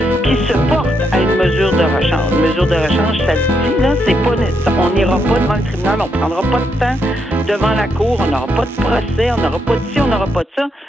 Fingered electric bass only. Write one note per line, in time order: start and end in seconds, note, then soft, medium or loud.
0.00 0.13 E1 medium
0.25 0.48 G#1 medium
0.55 0.78 B1 medium
0.85 1.31 A1 loud
1.43 1.66 C2 medium
1.72 1.95 E2 medium
2.02 2.49 A1 loud
2.61 2.84 C2 medium
2.91 3.14 E2 medium
3.19 3.66 E1 medium
3.79 4.02 G#1 loud
4.09 4.32 B1 loud
4.38 4.85 E1 loud
4.97 5.20 G#1 loud
5.26 5.50 G#1 medium
5.56 6.03 A1 medium
6.15 6.26 E2 medium
6.44 6.67 C2 medium
6.73 7.20 A1 medium
7.32 7.43 E2 medium
7.61 7.85 C2 medium
7.90 8.38 E1 loud
8.50 8.62 B1 medium
8.79 9.03 G#1 medium
9.09 9.56 E1 medium
9.67 9.79 B1 medium
9.97 10.21 G#1 medium
10.26 10.43 A1 loud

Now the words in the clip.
qui se porte à une mesure de rechange? Une mesure de rechange, ça le dit, là, c'est pas, on n'ira pas devant le tribunal, on prendra pas de temps devant la cour, on n'aura pas de procès, on n'aura pas de ci, on n'aura pas de ça,